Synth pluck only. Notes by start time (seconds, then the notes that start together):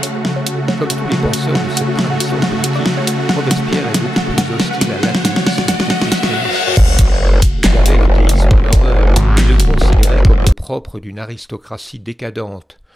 0.03 C#5
0.15 F#4
0.25 F#4
0.36 C#5
0.47 F#4
0.58 F#4
0.68 C#5
0.80 F#4
0.90 F#4
1.01 A4
1.12 F#4
1.23 A4
1.33 F#4
1.45 F#4
1.55 F#5
1.67 F#4
1.77 F#5
1.88 F#4
1.99 F#4
2.10 F#5
2.20 F#4
2.32 F#4
2.42 F#5
2.54 F#4
2.64 F#4
2.75 D5
2.86 F#4
2.97 C#5
3.07 F#4
3.19 F#4
3.29 F#5
3.41 F#4
3.51 F#5
3.63 F#4
3.73 F#4
3.84 F#5
3.94 F#4
4.06 F#4
4.16 F#5
4.28 F#4
4.38 F#5
4.49 F#4
4.60 F#4
4.71 F#5
4.81 F#4
4.93 F#4
5.03 F#5
5.15 F#4
5.25 F#5
5.36 F#4
5.47 F#5
5.58 F#4
5.68 F#5
5.80 F#4
5.90 F#5
6.02 F#4
6.12 F#5
6.23 F#4
6.34 F#5
6.45 F#4
6.55 F#5
6.67 F#4